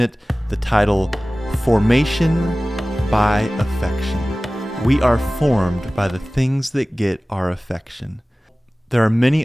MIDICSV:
0, 0, Header, 1, 5, 480
1, 0, Start_track
1, 0, Tempo, 413793
1, 343, Time_signature, 4, 2, 24, 8
1, 10808, End_track
2, 0, Start_track
2, 0, Title_t, "Synth texture"
2, 0, Program_c, 0, 99
2, 343, Note_on_c, 0, 67, 78
2, 344, Note_on_c, 0, 72, 69
2, 344, Note_on_c, 0, 81, 87
2, 4145, Note_off_c, 0, 67, 0
2, 4145, Note_off_c, 0, 72, 0
2, 4145, Note_off_c, 0, 81, 0
2, 4183, Note_on_c, 0, 83, 83
2, 4184, Note_on_c, 0, 72, 73
2, 4185, Note_on_c, 0, 64, 80
2, 6084, Note_off_c, 0, 83, 0
2, 6085, Note_off_c, 0, 64, 0
2, 6085, Note_off_c, 0, 72, 0
2, 6104, Note_on_c, 0, 66, 77
2, 6105, Note_on_c, 0, 74, 72
2, 6105, Note_on_c, 0, 84, 85
2, 8005, Note_off_c, 0, 66, 0
2, 8005, Note_off_c, 0, 74, 0
2, 8005, Note_off_c, 0, 84, 0
2, 10808, End_track
3, 0, Start_track
3, 0, Title_t, "Ambient pad"
3, 0, Program_c, 1, 92
3, 343, Note_on_c, 1, 64, 71
3, 344, Note_on_c, 1, 55, 81
3, 344, Note_on_c, 1, 60, 74
3, 344, Note_on_c, 1, 69, 86
3, 4145, Note_off_c, 1, 60, 0
3, 4145, Note_off_c, 1, 64, 0
3, 4145, Note_off_c, 1, 69, 0
3, 4183, Note_on_c, 1, 72, 85
3, 4184, Note_on_c, 1, 60, 71
3, 4184, Note_on_c, 1, 64, 72
3, 6058, Note_off_c, 1, 55, 0
3, 6084, Note_off_c, 1, 72, 0
3, 6085, Note_off_c, 1, 60, 0
3, 6085, Note_off_c, 1, 64, 0
3, 6104, Note_on_c, 1, 60, 73
3, 6104, Note_on_c, 1, 62, 72
3, 6105, Note_on_c, 1, 54, 77
3, 6105, Note_on_c, 1, 69, 89
3, 8005, Note_off_c, 1, 54, 0
3, 8005, Note_off_c, 1, 60, 0
3, 8005, Note_off_c, 1, 62, 0
3, 8005, Note_off_c, 1, 69, 0
3, 10808, End_track
4, 0, Start_track
4, 0, Title_t, "808-style bass"
4, 0, Program_c, 2, 38
4, 344, Note_on_c, 2, 33, 106
4, 1738, Note_off_c, 2, 33, 0
4, 1783, Note_on_c, 2, 33, 107
4, 3417, Note_off_c, 2, 33, 0
4, 3462, Note_on_c, 2, 33, 95
4, 3924, Note_off_c, 2, 33, 0
4, 4184, Note_on_c, 2, 36, 111
4, 4990, Note_off_c, 2, 36, 0
4, 5623, Note_on_c, 2, 36, 107
4, 6084, Note_off_c, 2, 36, 0
4, 6105, Note_on_c, 2, 26, 108
4, 6796, Note_off_c, 2, 26, 0
4, 6823, Note_on_c, 2, 26, 106
4, 7063, Note_off_c, 2, 26, 0
4, 10808, End_track
5, 0, Start_track
5, 0, Title_t, "Cajon"
5, 345, Note_on_c, 9, 36, 119
5, 461, Note_off_c, 9, 36, 0
5, 821, Note_on_c, 9, 38, 46
5, 937, Note_off_c, 9, 38, 0
5, 1312, Note_on_c, 9, 38, 124
5, 1428, Note_off_c, 9, 38, 0
5, 1542, Note_on_c, 9, 38, 38
5, 1658, Note_off_c, 9, 38, 0
5, 1783, Note_on_c, 9, 36, 96
5, 1899, Note_off_c, 9, 36, 0
5, 2022, Note_on_c, 9, 38, 38
5, 2138, Note_off_c, 9, 38, 0
5, 2264, Note_on_c, 9, 38, 40
5, 2380, Note_off_c, 9, 38, 0
5, 2741, Note_on_c, 9, 38, 45
5, 2857, Note_off_c, 9, 38, 0
5, 3231, Note_on_c, 9, 38, 122
5, 3347, Note_off_c, 9, 38, 0
5, 3462, Note_on_c, 9, 36, 88
5, 3578, Note_off_c, 9, 36, 0
5, 3704, Note_on_c, 9, 38, 42
5, 3820, Note_off_c, 9, 38, 0
5, 3942, Note_on_c, 9, 38, 36
5, 4058, Note_off_c, 9, 38, 0
5, 4184, Note_on_c, 9, 36, 122
5, 4300, Note_off_c, 9, 36, 0
5, 4659, Note_on_c, 9, 38, 45
5, 4775, Note_off_c, 9, 38, 0
5, 5150, Note_on_c, 9, 38, 126
5, 5266, Note_off_c, 9, 38, 0
5, 5380, Note_on_c, 9, 38, 41
5, 5496, Note_off_c, 9, 38, 0
5, 5622, Note_on_c, 9, 36, 92
5, 5738, Note_off_c, 9, 36, 0
5, 5862, Note_on_c, 9, 38, 34
5, 5978, Note_off_c, 9, 38, 0
5, 6103, Note_on_c, 9, 38, 42
5, 6219, Note_off_c, 9, 38, 0
5, 6580, Note_on_c, 9, 38, 45
5, 6696, Note_off_c, 9, 38, 0
5, 6823, Note_on_c, 9, 36, 94
5, 6939, Note_off_c, 9, 36, 0
5, 7072, Note_on_c, 9, 38, 120
5, 7188, Note_off_c, 9, 38, 0
5, 7304, Note_on_c, 9, 38, 42
5, 7384, Note_off_c, 9, 38, 0
5, 7384, Note_on_c, 9, 38, 38
5, 7464, Note_off_c, 9, 38, 0
5, 7464, Note_on_c, 9, 38, 34
5, 7544, Note_off_c, 9, 38, 0
5, 7544, Note_on_c, 9, 38, 31
5, 7624, Note_off_c, 9, 38, 0
5, 7624, Note_on_c, 9, 38, 27
5, 7705, Note_off_c, 9, 38, 0
5, 7705, Note_on_c, 9, 38, 24
5, 7785, Note_off_c, 9, 38, 0
5, 7785, Note_on_c, 9, 38, 30
5, 7901, Note_off_c, 9, 38, 0
5, 10808, End_track
0, 0, End_of_file